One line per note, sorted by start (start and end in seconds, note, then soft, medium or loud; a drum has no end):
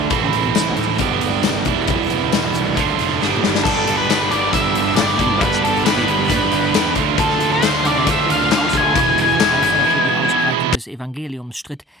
0.00 0.10 A3 medium
0.00 0.10 D4 medium
0.00 0.11 F4 medium
0.10 0.32 A1 loud
0.10 0.98 A2 medium
0.10 0.98 E3 medium
0.10 0.99 A3 loud
0.10 0.99 C4 medium
0.10 1.00 E4 medium
0.10 kick loud
0.10 closed hi-hat medium
0.33 0.55 A1 medium
0.33 closed hi-hat medium
0.55 0.76 A1 medium
0.55 snare loud
0.55 closed hi-hat medium
0.55 tambourine loud
0.77 0.98 A1 medium
0.77 closed hi-hat medium
0.98 1.21 G1 medium
0.98 1.65 G2 medium
0.98 1.65 D3 medium
0.98 1.65 G3 medium
0.98 1.66 B3 medium
0.98 1.66 D4 medium
0.98 1.66 G4 medium
0.98 kick medium
0.98 closed hi-hat medium
1.21 1.43 G1 medium
1.21 closed hi-hat medium
1.43 1.65 G1 medium
1.43 snare medium
1.43 closed hi-hat medium
1.43 tambourine loud
1.65 1.87 E1 medium
1.65 2.76 E2 medium
1.65 2.76 B2 medium
1.65 2.76 E3 medium
1.65 2.76 G3 medium
1.65 2.76 B3 medium
1.65 2.76 E4 medium
1.65 kick medium
1.65 closed hi-hat medium
1.88 2.09 E1 medium
1.88 kick loud
1.88 closed hi-hat medium
2.10 2.32 E1 medium
2.10 closed hi-hat medium
2.32 2.55 E1 medium
2.32 snare medium
2.32 closed hi-hat medium
2.32 tambourine medium
2.55 2.76 C2 medium
2.55 closed hi-hat medium
2.77 2.98 D2 medium
2.77 3.19 D3 medium
2.77 3.20 A3 medium
2.77 3.20 D4 medium
2.77 3.21 F4 medium
2.77 kick medium
2.77 closed hi-hat medium
2.99 3.20 F1 medium
2.99 snare soft
2.99 closed hi-hat medium
3.21 3.42 G1 medium
3.21 3.64 G2 medium
3.21 3.64 D3 medium
3.21 3.64 G3 loud
3.21 3.65 B3 medium
3.21 3.65 D4 medium
3.21 3.65 G4 medium
3.21 snare medium
3.44 3.65 G1 medium
3.44 snare medium
3.55 snare medium
3.64 3.87 G1 medium
3.64 4.09 G2 medium
3.64 4.09 D3 medium
3.64 4.10 G3 medium
3.64 3.97 A4 medium
3.64 kick loud
3.64 crash loud
3.68 4.11 B3 medium
3.68 4.11 D4 loud
3.68 4.11 G4 medium
3.87 4.09 G1 medium
3.87 closed hi-hat medium
3.98 4.29 B4 medium
4.09 4.30 G1 medium
4.09 4.30 G2 medium
4.09 4.31 D3 medium
4.09 4.31 G3 medium
4.09 4.31 B3 medium
4.09 4.32 D4 medium
4.09 4.32 G4 medium
4.09 snare medium
4.09 closed hi-hat medium
4.09 tambourine medium
4.31 4.53 G1 medium
4.31 4.53 G2 medium
4.31 4.53 D3 medium
4.31 4.53 G3 medium
4.31 4.54 B3 medium
4.31 4.54 D4 loud
4.31 4.54 G4 medium
4.31 4.53 D5 medium
4.31 closed hi-hat medium
4.53 4.74 G1 medium
4.53 4.95 G2 medium
4.53 4.97 D3 medium
4.53 4.96 G3 loud
4.53 4.97 B3 medium
4.53 4.97 D4 medium
4.53 4.98 G4 medium
4.53 4.96 E5 loud
4.53 kick medium
4.53 closed hi-hat loud
4.75 4.97 G1 medium
4.75 closed hi-hat medium
4.96 5.18 G1 medium
4.96 5.18 G2 medium
4.96 5.18 D3 medium
4.96 5.19 G3 medium
4.96 5.19 B3 medium
4.96 5.20 D4 medium
4.96 5.19 G4 medium
4.96 5.42 D5 medium
4.96 snare loud
4.96 closed hi-hat medium
4.96 tambourine medium
5.19 5.40 G1 medium
5.19 5.40 G2 medium
5.19 5.41 D3 medium
5.19 5.41 G3 medium
5.19 5.42 B3 medium
5.19 5.42 D4 medium
5.19 5.42 G4 medium
5.19 kick medium
5.19 closed hi-hat medium
5.41 5.63 G1 loud
5.41 5.84 G2 medium
5.41 5.84 D3 medium
5.41 5.85 G3 medium
5.41 5.85 B3 medium
5.41 5.86 D4 loud
5.41 5.86 G4 loud
5.41 5.62 B4 medium
5.41 kick loud
5.41 closed hi-hat medium
5.54 snare soft
5.63 5.85 G1 medium
5.63 5.85 A4 medium
5.63 closed hi-hat medium
5.85 6.07 G1 medium
5.85 6.06 G2 medium
5.85 6.06 D3 medium
5.85 6.06 G3 medium
5.85 6.07 B3 medium
5.85 6.08 D4 medium
5.85 6.07 G4 medium
5.85 6.92 B4 medium
5.85 snare loud
5.85 closed hi-hat medium
5.85 tambourine loud
6.07 6.29 G1 medium
6.07 6.29 G2 medium
6.07 6.29 D3 medium
6.07 6.30 G3 medium
6.07 6.30 B3 medium
6.07 6.31 D4 loud
6.07 6.30 G4 medium
6.07 closed hi-hat medium
6.29 6.51 G1 medium
6.29 6.74 G2 medium
6.29 6.74 D3 medium
6.29 6.75 G3 medium
6.29 6.75 B3 medium
6.29 6.75 D4 loud
6.29 6.75 G4 loud
6.29 kick medium
6.29 closed hi-hat loud
6.52 6.73 G1 loud
6.52 closed hi-hat medium
6.74 6.95 E2 medium
6.74 6.95 G2 medium
6.74 6.94 D3 medium
6.74 6.95 G3 medium
6.74 6.96 B3 medium
6.74 6.95 D4 medium
6.74 6.96 G4 medium
6.74 snare loud
6.74 closed hi-hat medium
6.74 tambourine loud
6.95 7.17 D2 medium
6.95 7.17 D3 medium
6.95 7.17 A3 medium
6.95 7.18 D4 medium
6.95 7.19 F4 loud
6.95 kick medium
6.95 closed hi-hat medium
7.18 7.39 D2 loud
7.18 7.63 D3 medium
7.18 7.63 A3 medium
7.18 7.63 D4 medium
7.18 7.63 F4 loud
7.18 7.52 A4 medium
7.18 kick loud
7.18 closed hi-hat medium
7.30 snare soft
7.39 7.61 D2 medium
7.39 closed hi-hat medium
7.53 7.86 C5 medium
7.61 7.83 D2 medium
7.61 7.84 D3 medium
7.61 7.84 A3 medium
7.61 7.85 D4 medium
7.61 7.85 F4 loud
7.61 snare loud
7.61 closed hi-hat medium
7.61 tambourine loud
7.84 8.06 D2 medium
7.84 8.06 D3 medium
7.84 8.06 A3 medium
7.84 8.06 D4 medium
7.84 8.07 F4 medium
7.84 8.06 D5 medium
7.84 closed hi-hat medium
8.07 8.28 D2 medium
8.07 8.50 D3 medium
8.07 8.51 A3 medium
8.07 8.51 D4 loud
8.07 8.51 F4 loud
8.07 kick medium
8.07 closed hi-hat loud
8.11 8.30 E5 loud
8.29 8.50 D2 loud
8.29 8.53 F5 medium
8.29 closed hi-hat medium
8.51 8.72 D2 medium
8.51 8.73 D3 medium
8.51 8.73 A3 medium
8.51 8.74 D4 medium
8.51 8.74 F4 loud
8.51 8.76 F5 medium
8.51 snare loud
8.51 closed hi-hat medium
8.51 tambourine loud
8.63 snare soft
8.73 8.95 D2 medium
8.73 8.94 D3 medium
8.73 8.95 A3 medium
8.73 8.95 D4 medium
8.73 8.95 F4 medium
8.73 kick medium
8.73 closed hi-hat medium
8.77 9.21 G#5 loud
8.95 9.16 E1 medium
8.95 9.39 E2 medium
8.95 9.40 B2 loud
8.95 9.39 E3 loud
8.95 9.40 G#3 loud
8.95 9.40 B3 medium
8.95 9.41 E4 loud
8.95 kick loud
8.95 closed hi-hat medium
9.17 9.38 E1 medium
9.17 closed hi-hat medium
9.22 10.48 G#5 medium
9.39 9.60 E1 medium
9.39 9.61 E2 medium
9.39 9.61 B2 medium
9.39 9.62 E3 medium
9.39 9.62 G#3 medium
9.39 9.62 B3 medium
9.39 9.63 E4 medium
9.39 snare loud
9.39 closed hi-hat medium
9.39 tambourine loud
9.60 9.82 G#1 medium
9.60 9.83 E2 medium
9.60 9.84 B2 medium
9.60 9.84 E3 medium
9.60 9.84 G#3 medium
9.60 9.85 B3 loud
9.60 9.85 E4 medium
9.60 closed hi-hat medium
9.84 10.28 E2 medium
9.84 10.28 B2 medium
9.84 10.29 E3 medium
9.84 10.29 G#3 medium
9.84 10.30 B3 loud
9.84 10.30 E4 loud
10.29 10.50 E2 medium
10.29 10.51 B2 loud
10.29 10.51 E3 medium
10.29 10.51 G#3 medium
10.29 10.51 B3 loud
10.29 10.52 E4 medium
10.52 10.71 E2 medium
10.52 10.72 B2 medium
10.52 10.72 E3 medium
10.52 10.72 G#3 loud
10.52 10.72 B3 loud
10.52 10.72 E4 loud
10.71 10.75 A3 medium
10.71 10.75 C4 medium
10.71 10.75 E4 medium
10.71 10.75 C5 medium